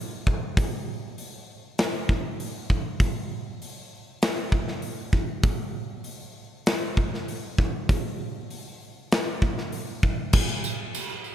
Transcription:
0.27 kick medium
0.57 kick loud
0.57 open hi-hat medium
1.18 open hi-hat medium
1.78 snare loud
1.78 open hi-hat medium
2.09 kick medium
2.40 open hi-hat medium
2.70 kick medium
3.00 kick loud
3.00 open hi-hat medium
3.62 open hi-hat medium
4.22 snare loud
4.22 open hi-hat medium
4.52 kick medium
4.68 snare soft
4.82 open hi-hat medium
5.13 kick medium
5.43 kick loud
5.43 open hi-hat medium
6.04 open hi-hat medium
6.66 snare loud
6.66 open hi-hat medium
6.97 kick medium
7.14 snare soft
7.28 open hi-hat medium
7.58 kick medium
7.89 kick loud
7.89 open hi-hat medium
8.50 open hi-hat medium
9.12 snare loud
9.12 open hi-hat medium
9.42 kick medium
9.58 snare soft
9.72 open hi-hat medium
10.03 kick medium
10.33 kick loud
10.33 crash loud
10.33 tambourine soft
10.33 crash medium
10.49 tambourine soft
10.64 tambourine medium
10.95 tambourine loud
10.95 crash medium
11.09 tambourine soft
11.24 tambourine soft

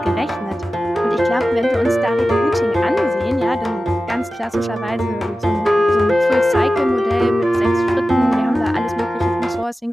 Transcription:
0.00 0.11 A#2 medium
0.00 1.54 A#3 medium
0.00 1.63 D4 medium
0.00 0.35 D#4 medium
0.00 1.23 F4 medium
0.00 1.02 G4 medium
0.00 0.86 G#4 medium
0.00 0.66 A#4 medium
0.06 0.72 F3 medium
0.06 djembe slap soft
0.06 djembe bass medium
0.18 djembe slap soft
0.18 djembe tone medium
0.29 1.40 D5 medium
0.29 djembe slap medium
0.51 djembe slap soft
0.51 djembe tone medium
0.63 djembe slap medium
0.63 djembe bass medium
0.73 1.17 F3 medium
0.73 0.97 F4 medium
0.85 djembe tone medium
0.95 1.18 G#4 medium
0.95 2.23 A#4 medium
0.95 djembe slap medium
1.18 1.45 F3 medium
1.18 1.43 C5 medium
1.18 djembe tone medium
1.30 djembe slap soft
1.41 1.63 A#4 medium
1.41 2.41 F5 medium
1.41 djembe slap medium
1.52 djembe tone soft
1.63 1.77 C5 medium
1.63 2.56 G5 medium
1.74 1.87 A#4 medium
1.74 djembe slap medium
1.74 djembe bass medium
1.85 2.79 A#2 medium
1.85 2.10 D5 medium
1.85 djembe slap soft
1.85 djembe tone medium
1.96 djembe slap soft
2.07 2.32 A#4 medium
2.07 2.29 D5 medium
2.19 djembe slap medium
2.19 djembe tone medium
2.29 4.22 A#3 medium
2.29 2.55 G#4 medium
2.29 2.97 D5 medium
2.29 djembe bass medium
2.42 djembe slap soft
2.52 2.75 A#4 medium
2.52 djembe slap medium
2.52 djembe tone medium
2.74 3.40 F3 medium
2.74 3.60 C5 medium
2.74 djembe bass medium
2.97 4.08 D5 medium
2.97 djembe slap medium
3.21 djembe slap soft
3.21 djembe tone medium
3.31 djembe slap medium
3.31 djembe bass soft
3.41 3.85 F3 medium
3.54 djembe tone medium
3.64 4.91 A#4 medium
3.64 djembe slap medium
3.86 4.13 F3 medium
3.86 djembe slap soft
3.86 djembe tone medium
3.86 djembe bass medium
4.08 5.08 F5 medium
4.08 djembe slap medium
4.21 djembe slap soft
4.21 djembe tone soft
4.31 5.24 G5 medium
4.31 djembe slap soft
4.43 djembe slap soft
4.53 5.47 A#2 medium
4.53 djembe tone medium
4.66 djembe slap soft
4.76 5.65 D5 medium
4.76 djembe slap soft
4.88 djembe slap medium
4.99 6.92 A#3 medium
4.99 djembe bass medium
5.21 djembe slap medium
5.21 djembe tone medium
5.43 6.08 F3 medium
5.43 djembe slap soft
5.43 djembe bass medium
5.55 djembe slap soft
5.55 djembe tone medium
5.65 6.11 G#4 loud
5.65 6.76 D5 medium
5.65 djembe slap medium
5.89 djembe slap soft
5.89 djembe tone medium
5.99 djembe slap medium
5.99 djembe bass medium
6.09 6.52 F3 medium
6.09 6.55 C5 loud
6.31 7.59 A#4 medium
6.31 djembe slap medium
6.53 6.81 F3 medium
6.53 6.77 G#4 loud
6.53 djembe tone medium
6.53 djembe bass medium
6.67 djembe slap soft
6.75 7.44 G4 medium
6.75 7.76 F5 medium
6.75 djembe slap medium
6.89 djembe slap soft
6.89 djembe tone medium
6.98 7.91 G5 medium
7.11 djembe slap medium
7.11 djembe bass medium
7.20 8.14 A#2 medium
7.20 djembe slap soft
7.20 djembe tone medium
7.33 djembe slap soft
7.42 8.09 F4 loud
7.42 7.64 D5 medium
7.55 djembe slap medium
7.55 djembe tone medium
7.64 9.57 A#3 medium
7.64 8.31 D5 medium
7.64 djembe bass medium
7.77 djembe slap soft
7.88 djembe slap medium
7.88 djembe tone medium
8.09 8.74 F3 medium
8.09 8.56 C4 medium
8.09 djembe slap soft
8.09 djembe bass medium
8.21 djembe slap soft
8.21 djembe tone medium
8.31 9.42 D5 medium
8.31 djembe slap medium
8.54 8.78 D#4 medium
8.54 djembe slap soft
8.54 djembe tone medium
8.66 djembe slap medium
8.66 djembe bass medium
8.75 9.19 F3 medium
8.75 9.63 F4 medium
8.88 djembe tone medium
8.98 9.63 A#4 medium
8.98 djembe slap medium
9.20 9.48 F3 medium
9.20 djembe tone medium
9.20 djembe bass medium
9.32 djembe slap soft
9.42 9.63 F5 medium
9.42 djembe slap medium
9.54 djembe slap soft
9.54 djembe tone medium

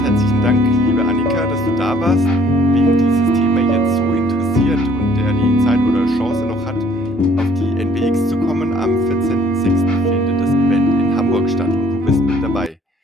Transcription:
0.00 2.03 C#2 soft
0.00 2.08 B3 soft
0.00 0.86 E4 soft
0.07 0.70 G#2 soft
0.47 1.10 B3 soft
0.86 1.50 E4 soft
1.26 1.90 C#5 soft
1.66 2.06 E4 soft
2.06 4.51 F#2 soft
2.06 4.57 A#3 medium
2.46 3.11 C#3 soft
2.87 3.52 A#3 soft
3.27 3.94 E4 soft
3.69 4.38 C#5 soft
4.12 4.55 E4 soft
4.55 7.14 C#2 soft
4.55 6.97 B3 soft
5.00 5.70 G#2 soft
5.42 6.13 B3 soft
5.86 6.57 E4 soft
6.31 7.01 C#5 soft
6.75 7.18 E4 soft
7.18 9.61 F#2 soft
7.18 12.04 A#3 soft
7.61 8.26 E4 soft
8.01 8.66 A#3 soft
8.42 9.07 E4 soft
8.82 9.23 F#4 soft
9.23 9.89 E4 soft
9.64 12.04 F#2 soft
10.05 10.70 A#3 soft
10.46 11.11 C#3 soft
10.86 11.51 E4 soft
11.27 11.67 F#4 soft
11.67 12.08 E4 soft
12.08 12.66 C#2 soft
12.08 12.66 B3 soft
12.48 12.66 E4 soft

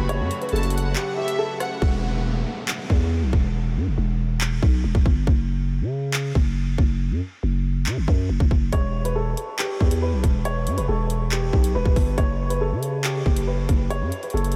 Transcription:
0.00 0.21 F#1 loud
0.00 1.78 C#3 medium
0.00 1.78 F#3 medium
0.00 1.78 A3 medium
0.00 1.78 F#4 medium
0.09 0.40 C#5 loud
0.09 closed hi-hat medium
0.20 0.30 F#2 loud
0.31 closed hi-hat medium
0.42 0.51 B4 medium
0.42 closed hi-hat soft
0.49 0.96 F#1 loud
0.49 0.93 A4 medium
0.49 0.73 A5 medium
0.49 closed hi-hat medium
0.56 closed hi-hat medium
0.63 closed hi-hat medium
0.70 1.15 F#5 medium
0.70 closed hi-hat medium
0.78 closed hi-hat medium
0.95 1.14 G4 medium
0.95 clap loud
1.17 1.36 G4 medium
1.17 1.58 E5 medium
1.28 closed hi-hat medium
1.39 1.79 A4 medium
1.60 1.81 F#5 medium
1.60 cross-stick medium
1.60 closed hi-hat medium
1.82 2.44 E1 loud
1.82 kick loud
1.82 downlifter medium
2.68 clap loud
2.90 3.24 E2 loud
2.90 kick loud
3.22 3.32 B1 loud
3.33 3.78 E1 loud
3.33 kick medium
3.76 3.88 G2 loud
3.87 3.97 E1 loud
3.98 4.60 E1 loud
4.41 clap loud
4.63 4.83 B1 loud
4.63 kick loud
4.84 4.94 E1 loud
4.95 5.05 E1 loud
4.95 kick medium
5.06 5.26 G1 loud
5.06 kick medium
5.27 5.83 F#1 loud
5.27 kick loud
5.81 6.32 C#3 loud
6.14 clap loud
6.35 6.77 F#1 loud
6.35 kick loud
6.78 7.12 F#1 loud
6.78 kick medium
7.11 7.21 F#2 loud
7.43 7.88 F#1 loud
7.86 7.98 C#3 loud
7.86 clap loud
7.97 8.07 F#1 loud
8.08 8.29 F#2 loud
8.08 kick loud
8.29 8.40 F#1 loud
8.40 8.51 F#1 loud
8.40 kick loud
8.51 8.72 F#1 loud
8.51 kick medium
8.73 9.35 E1 loud
8.73 9.03 C#5 loud
8.73 kick loud
8.73 closed hi-hat medium
9.05 9.14 B4 medium
9.05 closed hi-hat medium
9.15 9.56 A4 medium
9.37 closed hi-hat medium
9.58 9.77 G4 medium
9.58 clap loud
9.58 closed hi-hat medium
9.80 10.14 E2 loud
9.80 9.99 G4 medium
9.80 kick loud
9.91 closed hi-hat medium
10.02 10.21 B4 medium
10.13 10.23 B1 loud
10.24 10.68 E1 loud
10.24 kick medium
10.24 closed hi-hat medium
10.45 10.76 C#5 loud
10.45 closed hi-hat medium
10.67 10.79 G2 loud
10.67 closed hi-hat medium
10.77 10.88 E1 loud
10.77 10.87 B4 medium
10.77 closed hi-hat medium
10.88 11.51 E1 loud
10.88 11.29 A4 medium
11.10 closed hi-hat medium
11.31 11.50 G4 medium
11.31 clap loud
11.53 11.74 B1 loud
11.53 11.72 G4 medium
11.53 kick loud
11.64 closed hi-hat medium
11.75 11.85 E1 loud
11.75 12.15 B4 loud
11.85 11.96 E1 loud
11.85 kick loud
11.96 12.17 G1 loud
11.96 kick medium
11.96 open hi-hat soft
12.18 12.73 F#1 loud
12.18 12.48 C#5 loud
12.18 kick loud
12.18 closed hi-hat medium
12.50 12.59 B4 medium
12.50 closed hi-hat medium
12.61 13.02 A4 medium
12.72 13.23 C#3 loud
12.83 closed hi-hat medium
13.04 13.23 G4 medium
13.04 clap loud
13.04 closed hi-hat medium
13.26 13.67 F#1 loud
13.26 13.44 G4 medium
13.26 kick loud
13.36 closed hi-hat medium
13.47 13.66 B4 medium
13.69 14.03 F#1 loud
13.69 kick medium
13.69 closed hi-hat medium
13.90 14.21 C#5 loud
13.90 closed hi-hat medium
14.01 14.12 F#2 loud
14.12 closed hi-hat medium
14.23 14.32 B4 medium
14.23 closed hi-hat soft
14.30 14.55 F#1 loud
14.30 14.55 A4 medium
14.30 closed hi-hat medium
14.37 closed hi-hat medium
14.44 closed hi-hat medium
14.52 closed hi-hat medium

